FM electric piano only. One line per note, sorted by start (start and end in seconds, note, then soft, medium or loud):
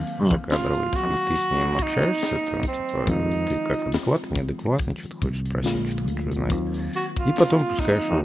0.00 3.01 D#3 medium
0.00 3.02 F#3 medium
0.00 3.02 A#3 medium
0.00 3.03 C4 medium
0.00 3.07 F5 medium
3.06 5.59 D#3 soft
3.06 5.60 F3 soft
3.06 5.60 G#3 soft
3.06 5.61 C4 soft
3.10 5.61 F4 medium
5.63 6.49 D3 medium
5.63 6.49 F3 medium
5.63 6.49 G#3 medium
5.63 6.49 A#3 medium
5.63 6.50 F4 medium
6.48 8.21 D#3 medium
6.48 8.21 F#3 medium
6.48 8.21 A#3 medium
6.48 8.21 C4 medium
6.53 8.21 F4 medium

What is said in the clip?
М, закадровый, и м, ты с ним общаешься, там, типа, ты как адекватный, неадекватный, что ты хочешь спросить, что ты хочешь узнать, и потом пускаешь его м.